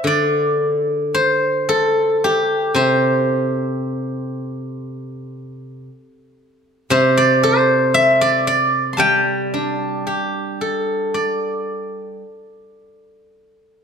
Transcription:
guzheng
Already playing: C5 E5
0.04 D3 D5
1.14 C5
1.69 A4
2.24 G4
2.75 C3 C5
6.90 C3 C5
7.17 D5
7.43 C5
7.94 E5
8.21 D5
8.47 D5
8.93 A5 C6
8.98 G3 G5
9.54 D4
10.07 G4
10.61 A4
11.14 D5

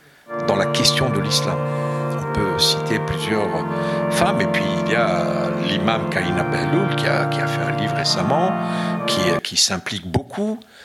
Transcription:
pipe organ
0.28 A#1 A#2 D3 A#3 F4 D5
1.25 C5
2.20 D#1 D#2 D#3 A#3 G4 A#4
3.18 F1 F2 D#3 A3 F4 A4
3.69 D5
5.13 C5
6.13 A#1 A#2 D3 A#3 F4 G5
7.10 F5
8.03 C2 C3 F3 A3 F4 D#5
8.98 D1 D2 F3 A#3 F4 D5

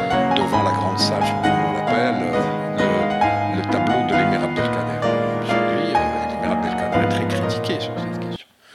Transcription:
grand piano
0.00 F5
0.10 C#3 F#3 A#3 C#5 F#5
0.31 G#5
0.41 A#5
0.53 G#2 G#5 B5
0.99 D#3 G#3 D#4
1.21 F5 G#5
1.44 D#3 G#3 D#4 D#5 F#5
1.87 B2 C#5 F5
2.33 D#3 G#3 D#4 B4 D#5
2.78 D#3 G#3 D#4 B4 D#5
2.99 F5
3.10 F#5
3.21 G#2 F5 G#5
3.69 D#3 B3 F4
3.77 F5
3.89 D#5 F#5
4.12 D#3 B3 F4 B4 F5
4.57 A#2 B4 D#5
5.02 G#3 A#3 F4 A#4 D5
5.49 G#3 A#3 F4 D5 F5
5.95 D#2 D#5 G#5
6.44 F#3 A#3 D#4
6.67 F#5
6.80 D#5
6.92 G#2 F3 B3 F4 B4 F5
7.30 C#5
7.43 A#2 A#4 D#5
7.96 F3 A#3 F4

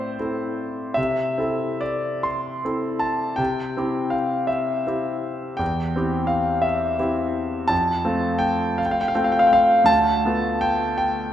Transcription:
grand piano
Already playing: A2 C4 E4 A4 C5 D5 E5
0.19 C4 E4 A4
0.94 C3 E5
1.38 C4 E4 A4
1.81 D5
2.23 C6
2.65 C4 E4 A4
2.99 A5
3.36 C3 G5
3.77 C4 E4 G4
4.10 F5
4.47 E5
4.87 C4 E4 G4
5.57 E2 G5
5.96 C4 E4 G4
6.27 F5
6.62 E5
6.99 C4 E4 G4
7.68 F2 A5
8.05 A3 C4 F4
8.39 G5
8.78 F5
8.86 G5
8.91 F5
9.01 G5
9.08 F5
9.15 A3 C4 F4 G5
9.24 F5
9.32 G5
9.39 F5
9.47 G5
9.53 F5
9.84 D2 A5
10.25 A3 B3 F4
10.61 G5
10.98 G5

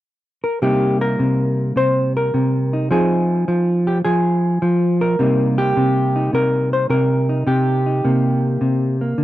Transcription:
hollow-body jazz guitar
0.44 A#4
0.62 C3 G3 A#3 D#4 G4
1.01 A#4
1.19 C3
1.76 C3 C5
2.17 A#4
2.34 C3
2.73 D#4
2.91 F3 C4 D#4 G#4
3.48 F3
3.87 G4
4.05 F3 G#4
4.62 F3
5.01 A#4
5.19 C3 G3 A#3 D#4
5.58 G4
5.77 C3
6.16 D#4
6.33 C3 A#4
6.73 C5
6.90 C3 A#4
7.29 D#4
7.47 C3 G4
7.86 D#4
8.04 C3 A#3
8.61 C3
9.01 A#3
9.18 D3

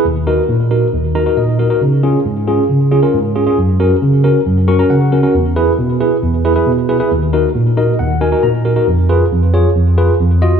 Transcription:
tine electric piano
0.05 D#2
0.27 D#4 F#4 A#4
0.49 A#2
0.71 D#4 F#4 A#4
0.93 D#2
1.15 D#4 F#4 A#4 A#5
1.26 D#4 F#4 A#4
1.37 A#2 D#5
1.59 D#4 F#4 A#4
1.70 D#4 F#4 A#4
1.81 C#3
2.03 C#4 F4 G#4
2.25 G#2
2.47 C#4 F4 G#4
2.70 C#3
2.91 C#4 F4 G#4
3.03 C#4 F4 A#4
3.14 G#2
3.36 C#4 F4 G#4
3.47 C#4 F4 G#4
3.58 F#2
3.80 C#4 F#4 A#4
4.02 C#3
4.24 C#4 F#4 A#4
4.46 F#2
4.68 C#4 F#4 A#4 C#6
4.79 C#4 F#4 A#4 A#5
4.90 C#3 F#5
5.12 C#4 F#4 A#4
5.23 C#4 F#4 A#4
5.34 E2
5.56 E4 G#4 B4
5.79 B2
6.01 E4 G#4 B4
6.23 E2
6.45 E4 G#4 B4
6.56 E4 G#4 B4
6.67 B2
6.89 E4 G#4 B4
7.00 E4 G#4 B4
7.11 D#2
7.33 D#4 F#4 A#4
7.55 A#2
7.77 D#4 F#4 A#4 D#5
7.99 D#2 F#5
8.21 D#4 F#4 A#4 G#5
8.32 D#4 F#4 A#4
8.43 A#2 A#5
8.65 D#4 F#4 A#4
8.76 D#4 F#4 A#4
8.87 F2
9.09 F4 G#4 B4
9.31 F2
9.54 F4 G#4 C#5
9.76 F2
9.98 F4 G#4 B4
10.20 F2
10.42 F4 F#4 D#5

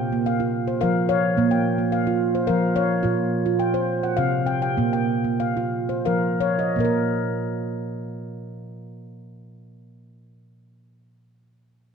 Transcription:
handpan
Already playing: G5
0.13 A#3
0.26 F5
0.40 F4
0.68 C5
0.81 F3 A#4 F5
1.09 C#5 F5
1.37 A#2 A#3
1.51 G5
1.78 A#3
1.92 F5
2.07 F4
2.35 C5
2.47 F3 A#4 F5
2.76 C#5 F5
3.03 A#2 F4
3.46 F4
3.59 G5
3.74 C5
4.03 F#5
4.17 C3 F5
4.46 G5
4.62 G5
4.77 A#2 A#3
4.93 G5
5.24 A#3
5.40 F5
5.57 F4
5.89 C5
6.05 F3 A#4 F5
6.41 C#5 F5
6.59 D#5
6.76 A#2 A#3
6.80 A#4
6.85 A#4

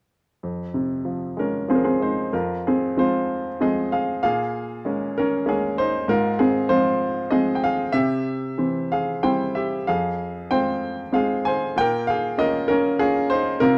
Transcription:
upright piano
0.43 F2
0.74 C3
1.05 F3
1.37 G#3 C#4 A#4
1.68 F3 C4 G#4
1.75 A#4
1.84 C4 G#4
2.00 G#3 D#4 C5
2.33 F2 F4 A#4
2.67 C4 G#4
2.97 F3 G#3 C4 F4 C5
3.60 F3 G#3 C4 G#4 D#5
3.92 G#4 F5
4.23 A#2 G#4 F5
4.85 G#3 A#3 C#4
5.18 C#4 A#4
5.46 G#3 A#3 C#4 G#4
5.50 C#4
5.78 D#4 C5
6.08 G#2 F4 A#4
6.39 C4 G#4
6.69 F3 G#3 C4 F4 C5
7.31 F3 G#3 C4 G#4 D#5
7.55 G5
7.64 G#4 F5
7.92 C3 G4 E5
8.58 E3 C4
8.92 G#4 F5
9.23 G3 C4 E4 C5 G5
9.55 G4 E5
9.87 F2 G#4 F5
10.51 G#3 C4 F4 C5 G5
11.12 G#3 C4 F4 G#4 F5
11.45 C5 G#5
11.76 A#2 G5
11.81 A#4
12.07 G#4 F5
12.38 A#3 C#4 F4 A#4 D#5
12.68 C#4 A#4
12.99 A#3 C#4 F4 G#4
13.30 D#4 C5
13.60 C3 F4 A#4

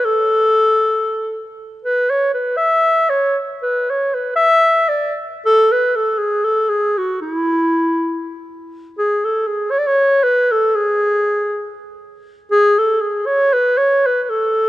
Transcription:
clarinet
0.05 A4
1.84 B4
2.10 C#5
2.34 B4
2.57 E5
3.09 C#5
3.62 B4
3.90 C#5
4.14 B4
4.36 E5
4.88 D5
5.45 A4
5.72 B4
5.96 A4
6.18 G#4
6.45 A4
6.69 G#4
6.98 F#4
7.21 E4
8.98 G#4
9.25 A4
9.47 G#4
9.71 C#5
9.79 D5
9.86 C#5
10.23 B4
10.52 A4
10.75 G#4
12.51 G#4
12.79 A4
13.01 G#4
13.26 C#5
13.53 B4
13.77 C#5
14.06 B4
14.23 B4
14.30 A4

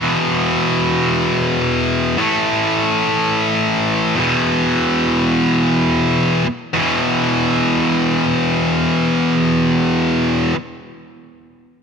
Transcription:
distorted electric guitar
Already playing: E2 B2 E3
2.18 A2 E3 A3
4.15 E2 B2
4.20 E3
6.74 E2 B2
6.78 E3

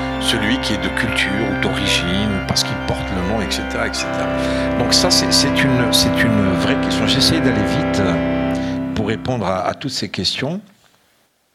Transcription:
pipe organ
Already playing: C2 C3
0.10 A3 A5
0.23 C4 F5
0.36 A5
0.50 F5
0.63 C4 C5
0.78 A3 F5
0.91 A5
1.06 F5
1.20 C2 C3 G5
1.35 D4 F5
1.50 G5
1.65 F5
1.81 D4 B4
1.97 G3 F5
2.12 G5
2.29 F5
2.44 C2 C3 G5
2.62 D4 F5
2.79 G5
2.97 F5
3.15 D4 B4
3.34 G3 F5
3.54 G5
3.74 F5
3.94 C1 C2 G2 E3 G3 C4 E4

